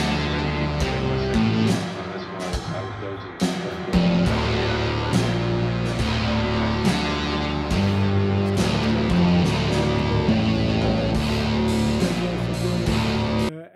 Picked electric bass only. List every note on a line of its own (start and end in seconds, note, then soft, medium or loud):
0.00 0.77 D2 loud
0.81 1.30 C2 loud
1.34 1.65 A1 loud
3.93 4.24 F1 loud
4.27 5.09 D1 loud
5.13 5.95 A#1 medium
5.99 6.81 D1 medium
6.84 7.66 D2 medium
7.71 8.53 G1 loud
8.57 9.06 D1 medium
9.10 9.40 F1 loud
9.44 10.25 D1 medium
10.29 11.11 A1 loud
11.15 11.97 D1 medium
12.01 12.83 A#1 medium
12.86 13.49 D1 medium